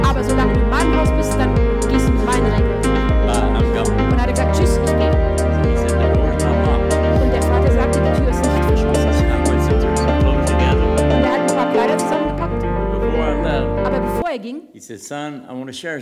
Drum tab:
HH |-x-x-x-x|-x-x-x-x|-x-x-x-x|-x-x-x-x|
BD |o-o-o-o-|o-o-o-o-|o-o-o-o-|o-o-o-o-|

HH |-x-x-x-x|-x-x-x-x|--------|
BD |o-o-o-o-|o-o-----|--------|